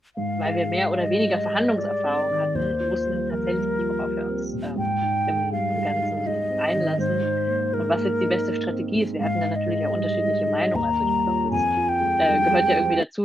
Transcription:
0.16 grand piano G#2, flute F5
0.45 grand piano G#4
0.73 grand piano G#3
1.00 grand piano G3, flute D#5
1.26 grand piano G#3
1.52 grand piano G#4
1.78 grand piano G#3, flute D5
2.04 grand piano C4
2.30 grand piano D#3
2.55 grand piano D#2, flute C5
2.80 grand piano F4
3.06 grand piano G3
3.30 grand piano F3, flute A#4
3.54 grand piano G3
3.79 grand piano F4
4.03 grand piano G3
4.28 grand piano C4
4.53 grand piano A#2
4.76 grand piano G#2, flute G5
5.02 grand piano D#4
5.27 grand piano G#3
5.52 grand piano G3, flute F5
5.77 grand piano G#3
6.02 grand piano D#4
6.26 grand piano G#3, flute D#5
6.50 grand piano C4
6.73 grand piano D#3
6.98 grand piano G#2, flute C5
7.22 grand piano D#4
7.47 grand piano A#3
7.72 grand piano G#3, flute A#4
7.97 grand piano A#3
8.21 grand piano D#4
8.46 grand piano A#3
8.71 grand piano C4
8.95 grand piano G#3
9.20 grand piano G#2, flute F5
9.43 grand piano D#4
9.55 flute D#5
9.67 grand piano G#3
9.92 grand piano G3
10.18 grand piano G#3
10.47 grand piano D#4
10.74 grand piano D#2, flute A#5
11.01 grand piano G3
11.27 grand piano F4 C#5
11.52 grand piano F2, flute G#5
11.77 grand piano F4
11.89 flute G5
12.01 grand piano G#3
12.26 grand piano G3
12.51 grand piano G#3
12.75 grand piano F4

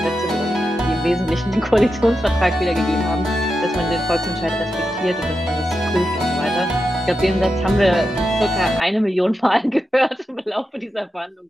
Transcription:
Already playing: steel-string acoustic guitar E2, upright bass E2, five-string banjo B3 E4
0.04 five-string banjo E3, steel-string acoustic guitar B3 F#4, fiddle B5
0.29 steel-string acoustic guitar E3 G#3 B3 F#4, five-string banjo E4, fiddle F#5
0.55 five-string banjo B3, fiddle G#5
0.79 upright bass B1, steel-string acoustic guitar B2, five-string banjo B3, fiddle F#5
1.28 upright bass B1, steel-string acoustic guitar B2, five-string banjo B3
1.53 five-string banjo E4
1.77 upright bass C#2, steel-string acoustic guitar C#3, five-string banjo B3
2.02 five-string banjo E4, fiddle C#5
2.27 upright bass D2, steel-string acoustic guitar D3, five-string banjo A3, fiddle D5
2.51 five-string banjo F#4, fiddle F#5
2.75 steel-string acoustic guitar D3 A3 D4 F#4, five-string banjo A3, fiddle F#5
3.00 steel-string acoustic guitar D4 F#4, five-string banjo F#4
3.25 steel-string acoustic guitar D3 A3 D4 F#4, five-string banjo A3, fiddle A5
3.50 five-string banjo D4, fiddle G#5
3.74 upright bass A1, steel-string acoustic guitar A2, five-string banjo A3, fiddle F#5
3.99 five-string banjo D4
4.23 steel-string acoustic guitar G#2, five-string banjo F#4
4.48 five-string banjo A4, fiddle E5
4.73 steel-string acoustic guitar F#2, five-string banjo A3, fiddle D5
4.98 five-string banjo F#4, fiddle D5
5.22 upright bass E2, steel-string acoustic guitar E2, five-string banjo E4, fiddle E5
5.47 five-string banjo E4, fiddle F#5
5.71 steel-string acoustic guitar E3 G#3 B3 F#4, five-string banjo E4, fiddle G#5
5.95 steel-string acoustic guitar B3 F#4, five-string banjo E4, fiddle B5
6.20 steel-string acoustic guitar E3 G#3 B3 F#4, five-string banjo E4, fiddle F#5
6.45 five-string banjo B3, steel-string acoustic guitar B3 F#4, fiddle G#5
6.69 upright bass B1, steel-string acoustic guitar B2, five-string banjo B3, fiddle F#5
6.95 five-string banjo E4
7.19 upright bass C#2, steel-string acoustic guitar E3 G#3 B3 F#4, five-string banjo E4
7.43 steel-string acoustic guitar B3 F#4, five-string banjo E4
7.68 upright bass B1, steel-string acoustic guitar E3 G#3 B3 F#4, five-string banjo B3
7.93 steel-string acoustic guitar B3 F#4, five-string banjo E4, fiddle D5
8.17 upright bass A1, steel-string acoustic guitar A2, five-string banjo A3, fiddle E5
8.41 five-string banjo E4, fiddle F#5
8.66 steel-string acoustic guitar E3 B3 C#4 E4, five-string banjo A3, fiddle E5

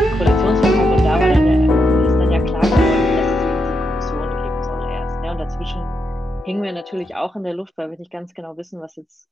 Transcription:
Already playing: sub bass F#1, hollow-body jazz guitar A4
0.11 high conga, shaker
0.26 upright piano A3 C4 E4 A4 F#5, kick, ride, low conga, shaker
0.47 shaker
0.62 sub bass G1, hollow-body jazz guitar G4, snare, hi-hat pedal, ride, high conga, shaker
0.83 shaker
0.98 sub bass A1, kick, ride, low conga, shaker
1.15 hollow-body jazz guitar F4, shaker
1.21 hollow-body jazz guitar F#4
1.30 hollow-body jazz guitar D4, shaker
1.34 sub bass B1, hollow-body jazz guitar D#4, kick
1.53 shaker
1.68 upright piano B3 C4 D4 F#4 A4, shaker
1.76 upright piano D#4
1.90 high conga, shaker
2.04 sub bass C2, shaker
2.25 high conga, shaker
2.40 sub bass F1, low conga, shaker
2.60 snare, shaker
2.72 upright piano B3 C#4, high conga
2.77 sub bass E1, upright piano E4 F#4, hollow-body jazz guitar E4, kick, crash
2.81 upright piano G4

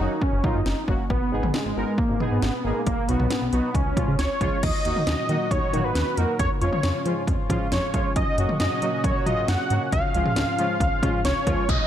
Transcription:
Already playing: analog synth lead D#4
0.00 analog polysynth F#3 A#3 C#4 F#4
0.22 analog synth lead C#4, kick
0.33 analog synth bass F#1
0.44 analog polysynth F#3 A#3 C#4 F4, analog synth lead D#4, kick, mid tom
0.55 analog synth bass F#2
0.66 analog synth bass F#1, snare
0.88 analog synth bass F#1, analog polysynth F#3 A#3 C#4 F#4, kick
1.10 analog synth bass G#1, analog synth lead B3, kick
1.32 analog synth bass G#1, analog polysynth G#3 B3 D#4 G#4
1.43 analog synth bass G#1, mid tom
1.54 analog synth lead G#3, snare
1.65 analog synth bass G#1
1.76 analog synth bass G#1, analog polysynth G#3 B3 D#4 A#4
1.98 analog synth lead A#3, kick
2.09 analog synth bass G#1
2.20 analog polysynth G#3 B3 D#4 G#4, analog synth lead B3, mid tom
2.31 analog synth bass G#2
2.42 analog synth bass G#1, snare
2.64 analog synth bass G#1, analog polysynth G#3 B3 D#4 G#4, analog synth lead A#3
2.87 analog synth bass B1, analog synth lead A#3, kick, closed hi-hat
3.09 analog synth bass B1, analog polysynth F#3 B3 D#4 F#4, analog synth lead B3, closed hi-hat
3.20 analog synth bass B1, mid tom
3.30 snare, closed hi-hat
3.42 analog synth bass B1
3.53 analog synth bass B1, analog polysynth F#3 B3 D#4 F#4, analog synth lead B3, closed hi-hat
3.75 analog synth bass C#2, analog synth lead C#4, kick, closed hi-hat
3.86 analog synth bass C#2
3.97 analog polysynth F3 G#3 C#4 F4, kick, closed hi-hat, mid tom
4.08 analog synth bass C#3
4.19 analog synth bass C#2, analog synth lead C#5, snare, closed hi-hat
4.41 analog synth bass C#2, analog polysynth F3 G#3 C#4 F4, kick, closed hi-hat
4.63 analog synth bass D#2, analog synth pad A#2 D#3 F#3 D#4 F#4, analog synth lead D#5, kick, closed hi-hat, crash
4.85 analog synth bass D#2, analog polysynth F#3 A#3 D#4 F#4, closed hi-hat
4.96 mid tom
5.07 analog synth bass D#2, analog synth lead D#5, snare, closed hi-hat
5.29 analog synth bass D#3, analog polysynth F#3 A#3 D#4 F#4, closed hi-hat
5.51 analog synth bass D#2, analog synth lead C#5, kick, closed hi-hat
5.73 analog synth bass D#3, analog polysynth F#3 A#3 D#4 F#4, closed hi-hat, mid tom
5.84 analog synth lead B4
5.95 analog synth bass D#2, snare, closed hi-hat
6.17 analog synth bass F2, analog polysynth F#3 A#3 D#4 F#4, analog synth lead A#4, closed hi-hat
6.39 analog synth bass F2, analog synth pad G#2 C#3 F3 C#4 F4, analog synth lead C#5, kick, closed hi-hat
6.61 analog synth bass F2, analog polysynth F3 G#3 C#4 F4, analog synth lead C#5, closed hi-hat
6.73 mid tom
6.83 analog synth bass F2, snare, closed hi-hat
7.06 analog polysynth F3 G#3 C#4 F4, analog synth bass F3, closed hi-hat
7.27 analog synth bass F2, kick, closed hi-hat
7.50 analog synth bass F3, analog polysynth F3 G#3 C#4 F4, kick, closed hi-hat, mid tom
7.72 analog synth bass F2, analog synth lead C#5, snare, closed hi-hat
7.94 analog synth bass F#2, analog polysynth F3 G#3 C#4 F4, kick, closed hi-hat
8.16 analog synth bass F#2, analog synth pad A#2 F#3 F#4, analog synth lead D#5, kick, closed hi-hat
8.38 analog synth bass F#2, analog polysynth F#3 A#3 C#4 F#4, closed hi-hat
8.49 mid tom
8.60 analog synth bass F#2, analog synth lead D#5, snare, closed hi-hat
8.82 analog polysynth F#3 A#3 C#4 F#4, analog synth bass F#3, closed hi-hat
9.04 analog synth bass F#2, analog synth lead C#5, kick, closed hi-hat
9.26 analog polysynth F#3 A#3 C#4 F4, analog synth bass F#3, analog synth lead D#5, closed hi-hat, mid tom
9.48 analog synth bass F#2, analog synth lead F#5, snare, closed hi-hat
9.70 analog synth bass G#2, analog polysynth F#3 A#3 C#4 F#4, closed hi-hat
9.92 analog synth bass C#2, analog synth pad G#2 F3 F4, analog synth lead F5, kick, closed hi-hat
10.14 analog synth bass C#2, analog polysynth F3 G#3 C#4 F4, closed hi-hat
10.26 mid tom
10.36 analog synth bass C#2, snare, closed hi-hat
10.59 analog synth bass C#3, analog polysynth F3 G#3 C#4 F4, closed hi-hat
10.80 analog synth bass C#2, kick, closed hi-hat
11.03 analog synth bass C#3, analog polysynth F3 G#3 C#4 F4, kick, closed hi-hat, mid tom
11.25 analog synth bass C#2, analog synth lead C#5, snare, closed hi-hat
11.47 analog synth bass D#2, analog polysynth F3 G#3 C#4 F4, kick, closed hi-hat, cowbell
11.69 analog synth bass B1, analog synth pad B2 D#3 F#3 D#4 F#4, analog synth lead D#5, kick, closed hi-hat, downlifter

